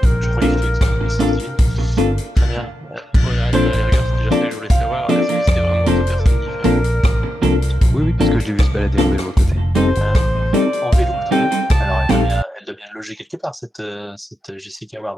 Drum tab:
CC |------------x---|x---------------|----------------|----------------|
HH |x-xxx-xxx-xx----|--xxx-xxx-xxx-xx|x-xxx-xxx-xxx-xx|x-xxx-xxx-xxx-xx|
SD |----r-----------|----r-------r---|----r-------r-rr|----r-------r-r-|
BD |o---o---o---o---|o---o---o---o---|o---o---o---o---|o---o---o---o---|